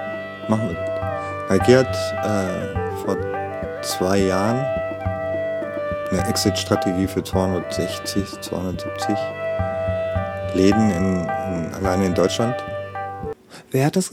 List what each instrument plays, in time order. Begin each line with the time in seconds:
Already playing: tanpura G2 D3 G3, bansuri E5
0.00 harmonium E5
0.06 tanpura G3
0.14 tabla te
0.43 bansuri E5, tabla te
0.56 tanpura G2, harmonium E5, tabla te
0.73 tabla ke
0.88 tabla te
1.02 bansuri D5, tabla na, tabla ge
1.08 tanpura D3
1.15 harmonium D5
1.31 tabla te
1.59 tanpura G3, bansuri E5, tabla na, tabla ge
1.73 harmonium E5
1.89 tabla ge
2.11 tanpura G3
2.18 tabla na
2.47 bansuri D5, tabla te
2.60 tanpura G2, bansuri B4, harmonium D5
2.74 bansuri A4, harmonium B4, tabla na, tabla ge
2.89 bansuri G4, harmonium A4
3.04 harmonium G4, bansuri A4, tabla te
3.13 tanpura D3
3.19 bansuri B4, tabla ge
3.34 bansuri D5, tabla na
3.47 harmonium D5, bansuri E5
3.61 tanpura G3, bansuri B4, harmonium E5, tabla ke
3.76 bansuri D5
3.91 tabla na
4.16 tanpura G3, bansuri D5
4.20 tabla ke
4.32 harmonium D5
4.46 bansuri E5, tabla na
4.63 harmonium E5
4.67 tanpura G2
4.77 tabla ke
4.91 tabla te
4.99 bansuri G5
5.05 bansuri E5, tabla na, tabla ge
5.17 tanpura D3, harmonium E5
5.34 tabla te
5.62 bansuri D5, tabla te
5.67 tanpura G3, harmonium E5
5.75 harmonium D5, tabla te
5.91 tabla ke
6.05 tabla te
6.18 tanpura G3, bansuri E5, tabla na, tabla ge
6.32 harmonium E5
6.47 tabla ge
6.68 tanpura G2
6.76 tabla na
7.04 tabla ke
7.19 tanpura D3, tabla te
7.32 bansuri D5, tabla na, tabla ge
7.47 harmonium D5
7.61 bansuri E5, tabla te
7.70 tanpura G3
7.76 tabla ge
7.90 bansuri D5, tabla te
8.03 harmonium D5, tabla te
8.18 tanpura G3, tabla ke
8.33 tabla te
8.46 tabla te
8.60 tabla te
8.70 tanpura G2, tabla ke
8.75 bansuri D5
8.87 harmonium D5, tabla te
9.02 bansuri E5, tabla na
9.11 harmonium G5
9.16 harmonium E5
9.20 tanpura D3
9.30 tabla te
9.59 bansuri E5, tabla na, tabla ge
9.70 tanpura G3, harmonium E5
9.88 tabla ge
10.15 bansuri D5, tabla na, tabla ge
10.21 tanpura G3
10.28 harmonium D5
10.44 tabla ge
10.71 tanpura G2, bansuri E5, tabla na, tabla ge
10.86 harmonium E5
11.00 tabla ge
11.21 tanpura D3
11.29 tabla na
11.56 tabla te
11.71 tanpura G3
11.83 bansuri D5, tabla na, tabla ge
11.97 harmonium D5
12.10 bansuri E5, tabla ge
12.19 tanpura G3
12.40 bansuri D5, tabla na
12.52 harmonium D5
12.68 tanpura G2, tabla ke
12.95 tabla na
13.20 tanpura D3, bansuri A4, tabla ke